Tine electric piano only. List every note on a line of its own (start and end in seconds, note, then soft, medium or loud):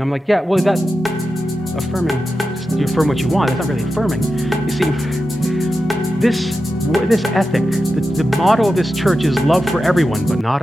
0.55 2.65 E3 medium
0.55 2.66 G3 medium
0.55 2.66 B3 medium
0.60 2.67 F#4 medium
2.68 4.17 E3 medium
2.68 4.18 G3 medium
2.68 4.19 C4 medium
2.72 4.20 G4 medium
4.19 5.39 D3 medium
4.19 5.40 A3 medium
4.19 5.41 B3 medium
4.24 5.42 F#4 medium
5.40 7.50 E3 medium
5.40 7.50 G3 medium
5.40 7.51 B3 medium
5.45 7.52 F#4 medium
7.52 9.02 E3 medium
7.52 9.03 G3 medium
7.52 9.04 C4 medium
7.57 9.05 G4 medium
9.04 10.24 D3 medium
9.04 10.25 A3 medium
9.04 10.25 B3 medium
9.09 9.15 E4 medium
9.15 10.29 F#4 medium
10.25 10.41 E3 medium
10.25 10.41 G3 medium
10.25 10.41 B3 medium
10.30 10.41 F#4 medium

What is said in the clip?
I'm like, yeah, well, that affirming, just you affirm what you want. That's not really affirming. You see, this, this ethic, the, the motto of this church is love for everyone, but not